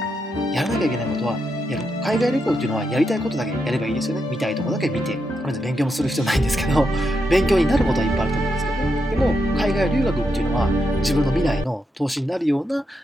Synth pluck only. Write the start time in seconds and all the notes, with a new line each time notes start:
0.36 D4
0.71 D3
1.07 A3
1.78 F3
2.13 D3
2.47 D4
3.18 A3
3.53 D3
3.88 A3
4.59 F3
4.94 D3
5.29 C4
6.00 A3
6.35 G3
6.71 D4
7.41 A#3
7.77 G3
8.13 G4
8.83 D4
9.18 G3
9.54 D4
10.24 A#3
10.59 G3
10.94 G4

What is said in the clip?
やらなきゃいけないことはやる。海外旅行っていうのはやりたいことだけやればいいですよね。見たいとこだけ見て。まず勉強もする必要ないんですけど、勉強になることはいっぱいあると思うんですけどね。でも、海外留学っていうのは自分の未来の投資になるような